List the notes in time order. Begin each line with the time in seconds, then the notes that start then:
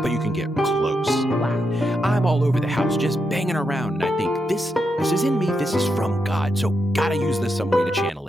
Already playing: D#3 F4
0.56 D3 G4
1.07 C3 G#4
1.30 A#2 F3 D4 F4
1.81 D4 F4
2.04 B2
2.54 D3
2.77 D#3 G3 D4 F4 G4
4.03 A4
4.25 F4
4.76 A#4
4.98 D#3 G4
5.48 F3
5.73 G2 G3 B3 F4
6.98 A#4
7.22 F4
7.72 B4
7.97 G4